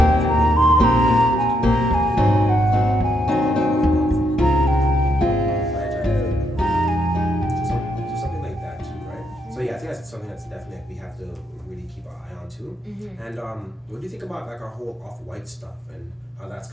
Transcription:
0.00 0.76 D#2 loud
0.00 1.05 D#3 medium
0.00 0.52 A#3 medium
0.00 0.52 C4 medium
0.00 0.53 G4 medium
0.00 0.27 G5 medium
0.28 0.58 A#5 medium
0.57 0.85 C6 loud
0.80 1.06 A#1 medium
0.80 1.58 A#3 medium
0.80 1.58 C4 medium
0.80 1.59 G4 medium
0.84 1.37 A#5 loud
1.08 2.15 A#2 medium
1.38 1.62 G#5 medium
1.63 1.76 A#1 medium
1.63 2.16 A#3 soft
1.63 2.16 C4 medium
1.63 2.16 G4 medium
1.63 1.96 A#5 medium
1.91 2.16 D#2 medium
1.91 2.51 G#5 medium
2.17 2.96 G#1 loud
2.17 3.25 G#2 medium
2.17 2.53 F#3 medium
2.17 2.53 C4 medium
2.17 2.53 D#4 medium
2.49 3.02 F#5 medium
2.72 3.23 F#3 medium
2.72 3.24 C4 soft
2.72 3.24 D#4 medium
3.00 3.26 D#2 medium
3.00 4.08 G#5 medium
3.28 4.35 D#3 medium
3.28 3.51 F#3 medium
3.28 3.51 C4 medium
3.28 3.52 D#4 medium
3.56 4.34 F#3 medium
3.56 4.34 C4 medium
3.56 4.34 D#4 medium
3.83 3.96 D#2 loud
4.10 4.36 G#2 medium
4.38 5.17 C#2 loud
4.38 5.46 C#3 medium
4.38 4.93 G#3 medium
4.38 4.93 C4 medium
4.38 4.94 F4 medium
4.38 4.69 A#5 loud
4.67 5.23 G5 medium
5.21 5.47 G#1 medium
5.21 5.99 G#3 medium
5.21 5.99 C4 medium
5.21 5.99 F4 medium
5.21 5.76 F5 loud
5.48 6.56 G#2 medium
5.78 6.28 D#5 medium
6.04 6.17 G#1 loud
6.04 6.41 G#3 soft
6.04 6.41 C4 soft
6.04 6.41 F4 medium
6.31 6.57 C#2 medium
6.59 7.37 F2 loud
6.59 7.66 F3 medium
6.59 6.94 G#3 medium
6.59 6.95 D#4 medium
6.59 6.95 G4 medium
6.59 6.90 A#5 loud
6.88 7.43 G#5 loud
7.15 7.67 G#3 soft
7.15 7.67 D#4 medium
7.15 7.68 G4 medium
7.42 7.55 C2 medium
7.42 7.97 G5 medium
7.69 8.20 A#1 loud
7.69 8.77 A#2 medium
7.69 7.92 G#3 medium
7.69 7.93 D4 medium
7.69 7.93 F4 medium
7.97 8.75 G#3 medium
7.97 8.75 D4 medium
7.97 8.75 F4 medium
7.97 8.29 G5 medium
8.25 8.37 F2 medium
8.25 8.53 G#5 medium
8.52 8.78 A#1 medium
8.52 9.12 G5 medium
8.79 9.58 D#2 loud
8.79 9.86 D#3 medium
8.79 9.34 G3 medium
8.79 9.34 D4 medium
8.79 9.34 F4 medium
9.10 9.40 A#5 medium
9.38 9.67 G5 medium
9.61 9.87 A#1 medium
9.61 10.40 G3 medium
9.61 10.40 D4 medium
9.61 10.40 F4 medium
9.65 9.91 F5 medium
9.89 10.96 A#2 medium
9.89 9.99 F5 medium
10.19 10.75 G5 medium
10.44 10.57 A#1 loud
10.44 10.81 G3 medium
10.44 10.81 D4 medium
10.44 10.82 F4 medium
10.72 10.98 D#2 medium
10.72 11.32 G#5 medium
10.98 11.78 D2 loud
10.98 12.06 D3 medium
10.98 11.49 G#3 medium
10.98 11.49 C4 medium
10.98 11.50 F4 medium
11.30 11.84 G5 medium
11.53 12.05 G#3 medium
11.53 12.05 C4 medium
11.53 12.05 F4 medium
11.82 11.95 G#2 medium
11.87 12.91 F5 medium
12.09 12.35 G1 loud
12.09 13.17 G3 medium
12.09 12.32 D4 medium
12.09 12.33 F4 medium
12.09 12.33 B4 medium
12.36 12.62 D2 medium
12.36 13.15 D4 medium
12.36 13.15 F4 medium
12.36 13.15 B4 medium
12.65 12.90 B1 medium
12.93 13.17 G1 medium

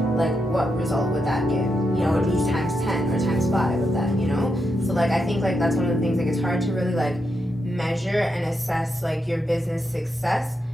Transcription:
0.00 4.31 F#4 medium
0.06 2.18 G3 medium
0.06 2.18 D4 medium
0.06 2.18 E4 medium
0.06 4.31 A4 medium
2.20 4.33 E2 medium
2.20 4.32 G3 medium
2.20 4.33 B3 medium
2.20 4.32 C#4 medium
4.35 7.65 F#3 medium
4.35 7.65 B3 medium
4.35 7.65 D4 medium
4.35 7.65 E4 medium
4.35 7.65 A4 medium

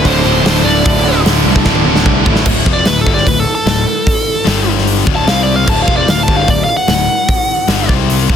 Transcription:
0.00 0.66 D2 medium
0.00 0.63 A2 medium
0.00 0.63 D3 loud
0.00 2.43 D4 medium
0.00 2.43 A4 medium
0.00 2.42 E5 medium
0.04 0.23 D1 medium
0.04 0.25 D2 loud
0.04 0.24 A2 loud
0.04 0.26 D3 loud
0.04 0.67 C5 loud
0.04 kick loud
0.04 open hi-hat medium
0.24 0.42 D1 loud
0.24 0.44 D2 medium
0.24 0.44 A2 loud
0.24 0.46 D3 loud
0.44 0.62 D1 medium
0.44 0.64 D2 medium
0.44 0.64 A2 medium
0.44 0.65 D3 loud
0.44 snare loud
0.44 open hi-hat medium
0.64 0.82 D1 medium
0.64 0.85 D2 medium
0.64 0.85 A2 medium
0.64 0.87 D3 medium
0.64 1.21 D5 medium
0.86 1.03 D1 medium
0.86 1.03 D2 medium
0.86 1.05 A2 loud
0.86 1.05 D3 loud
0.86 kick loud
0.86 open hi-hat medium
1.04 1.23 D1 medium
1.04 1.23 D2 medium
1.04 1.24 A2 loud
1.04 1.25 D3 medium
1.25 1.43 D1 medium
1.25 1.44 D2 medium
1.25 1.45 A2 loud
1.25 1.45 D3 loud
1.25 snare loud
1.25 open hi-hat medium
1.45 1.63 C2 medium
1.45 1.65 D2 medium
1.45 1.65 A2 medium
1.45 1.66 D3 medium
1.56 kick medium
1.65 1.84 D1 medium
1.65 1.85 D2 loud
1.65 1.86 A2 loud
1.65 1.86 D3 loud
1.65 kick loud
1.65 snare medium
1.75 high tom medium
1.85 2.03 D1 loud
1.85 2.04 D2 medium
1.85 2.05 A2 medium
1.85 2.06 D3 loud
1.95 snare medium
2.05 2.24 C2 medium
2.05 2.24 D2 medium
2.05 2.25 A2 medium
2.05 2.26 D3 medium
2.05 kick medium
2.23 2.44 A1 loud
2.23 2.44 D2 medium
2.23 2.45 A2 medium
2.23 2.43 D3 loud
2.23 kick loud
2.27 2.45 D3 loud
2.35 snare medium
2.46 2.64 D1 medium
2.46 2.65 D2 loud
2.46 2.66 A2 medium
2.46 2.66 D3 loud
2.46 kick loud
2.46 crash loud
2.66 2.84 F1 medium
2.66 2.85 F2 medium
2.66 2.86 C3 loud
2.66 2.86 F3 medium
2.66 kick loud
2.73 2.86 D5 medium
2.85 3.04 D1 medium
2.85 3.03 D2 medium
2.85 3.03 A2 medium
2.85 3.01 B4 medium
2.85 snare medium
2.85 open hi-hat medium
3.01 3.13 A4 medium
3.06 3.24 G1 medium
3.06 3.25 G2 medium
3.06 3.26 D3 medium
3.06 3.26 G3 medium
3.06 kick medium
3.14 3.26 D5 medium
3.14 snare soft
3.27 3.45 D1 medium
3.27 3.42 D2 medium
3.27 3.42 A2 medium
3.27 3.40 B4 medium
3.27 kick medium
3.27 open hi-hat medium
3.40 3.52 A4 medium
3.55 4.71 A4 medium
3.66 3.85 D1 medium
3.66 3.82 D2 medium
3.66 3.82 A2 medium
3.66 snare loud
3.66 open hi-hat medium
4.07 kick loud
4.07 open hi-hat medium
4.45 5.03 G1 medium
4.45 5.05 G2 medium
4.45 5.06 D3 medium
4.45 5.06 G3 medium
4.45 snare loud
4.45 open hi-hat medium
4.78 snare soft
4.87 open hi-hat medium
5.05 5.25 D1 medium
5.05 5.25 D2 medium
5.05 5.26 A2 loud
5.05 5.26 D3 medium
5.05 kick loud
5.15 5.28 A5 loud
5.26 5.64 C2 medium
5.26 5.65 C3 loud
5.26 5.66 G3 medium
5.26 5.66 C4 loud
5.26 5.43 F5 medium
5.26 snare loud
5.26 open hi-hat medium
5.43 5.56 D5 medium
5.56 5.68 F5 medium
5.65 5.86 D1 medium
5.65 5.86 D2 medium
5.65 5.86 A2 medium
5.65 5.86 D3 loud
5.65 kick loud
5.65 crash loud
5.69 5.81 A5 loud
5.82 5.94 F5 medium
5.86 6.06 F1 medium
5.86 6.06 F2 loud
5.86 6.06 C3 medium
5.86 6.07 F3 loud
5.86 kick loud
5.97 6.10 D5 medium
6.07 6.26 D1 medium
6.07 6.23 D2 medium
6.07 6.24 A2 medium
6.07 6.22 F5 medium
6.07 snare loud
6.07 open hi-hat medium
6.23 6.47 G2 medium
6.23 6.35 A5 medium
6.27 6.47 G1 medium
6.27 6.47 D3 medium
6.27 6.47 G3 medium
6.27 kick medium
6.36 6.50 F5 loud
6.48 6.67 D1 medium
6.48 6.64 D2 medium
6.48 6.64 A2 medium
6.48 6.62 D5 loud
6.48 kick medium
6.48 open hi-hat medium
6.64 6.76 F5 medium
6.77 7.93 F#5 medium
6.88 7.07 D1 medium
6.88 7.04 D2 medium
6.88 7.04 A2 medium
6.88 snare loud
6.88 open hi-hat medium
7.29 kick loud
7.29 open hi-hat medium
7.68 7.87 G1 medium
7.68 7.88 G2 medium
7.68 7.88 D3 loud
7.68 7.89 G3 medium
7.68 snare loud
7.68 open hi-hat medium
7.89 8.26 C2 loud
7.89 8.28 C3 medium
7.89 8.28 G3 medium
7.89 8.29 C4 loud
7.89 kick medium
8.10 open hi-hat medium
8.29 8.36 F1 medium
8.29 8.36 F2 medium
8.29 8.36 C3 medium
8.29 8.36 F3 medium
8.29 kick loud

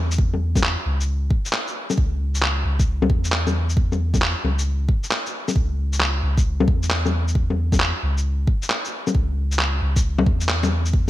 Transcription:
0.00 0.76 E2 medium
0.11 shaker medium
0.18 kick loud
0.34 low bongo soft
0.56 kick loud
0.56 low bongo soft
0.56 shaker medium
0.64 clap loud
0.85 1.29 C#2 loud
1.01 shaker medium
1.30 kick loud
1.45 shaker medium
1.53 clap loud
1.68 shaker soft
1.90 low bongo medium
1.90 shaker medium
1.98 2.64 C#2 loud
1.98 kick loud
2.35 shaker medium
2.43 clap loud
2.65 3.11 C#2 loud
2.79 kick loud
2.79 shaker medium
3.02 low bongo medium
3.09 4.34 E2 medium
3.09 kick loud
3.24 shaker medium
3.32 clap loud
3.47 low bongo medium
3.47 shaker soft
3.69 shaker medium
3.77 kick loud
3.92 low bongo soft
3.92 shaker soft
4.14 kick loud
4.14 low bongo soft
4.14 shaker medium
4.22 clap loud
4.44 4.88 C#2 loud
4.44 low bongo soft
4.59 shaker medium
4.89 kick loud
5.04 shaker medium
5.11 clap loud
5.26 shaker soft
5.48 low bongo soft
5.48 shaker medium
5.55 6.22 C#2 medium
5.55 kick loud
5.93 shaker soft
6.01 clap loud
6.23 6.69 C#2 loud
6.38 kick loud
6.38 shaker medium
6.60 low bongo medium
6.68 7.93 E2 medium
6.68 kick loud
6.83 shaker soft
6.91 clap loud
7.06 low bongo medium
7.06 shaker soft
7.28 shaker medium
7.35 kick loud
7.50 low bongo soft
7.72 kick loud
7.72 low bongo soft
7.72 shaker medium
7.80 clap loud
8.03 8.46 C#2 loud
8.18 shaker soft
8.47 kick loud
8.62 shaker soft
8.70 clap loud
8.85 shaker soft
9.07 low bongo soft
9.07 shaker medium
9.15 9.81 C#2 loud
9.15 kick loud
9.52 shaker medium
9.59 clap loud
9.82 10.28 C#2 loud
9.96 kick loud
9.96 shaker medium
10.19 low bongo medium
10.26 11.09 E2 medium
10.26 kick loud
10.41 shaker medium
10.49 clap medium
10.63 low bongo medium
10.63 shaker soft
10.86 shaker medium
10.93 kick loud

